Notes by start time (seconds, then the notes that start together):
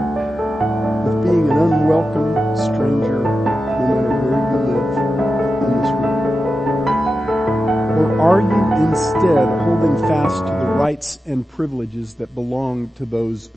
Already playing: D2 F#5
0.16 D5
0.39 A3 A4
0.60 A2 F#5
0.83 A3 D5
1.06 A2 A4
1.28 B4
1.50 A2 A5
1.71 A3 F#5
1.93 D5
2.16 A3 A4
2.36 A2 F#5
2.58 A3 D5
2.80 A2 A4
3.02 B4
3.25 A2 A5
3.46 C#2 A5
3.67 E5
3.89 A3 A4
4.10 C#3 A5
4.32 A3 E5
4.53 C#3 A4
4.75 B4
4.97 C#3 A5
5.18 C#2 E5
5.39 A4
5.61 C#3 A3
5.82 C#3 A5
6.03 A3 E5
6.24 C#3 A4
6.45 B4
6.66 C#3 A5
6.86 D2 B5
7.06 F#5
7.28 A3 A4
7.47 A2 B5
7.68 A3 F#5
7.89 A2 A4
8.10 B4
8.30 A2 A5
8.51 D2 B5
8.71 F#5
8.92 A3 A4
9.15 A2 B5
9.37 A3 F#5
9.59 A2 A4
9.82 B4
10.03 A2 A5
10.24 F#2 C#6
10.46 E5
10.67 A3 A4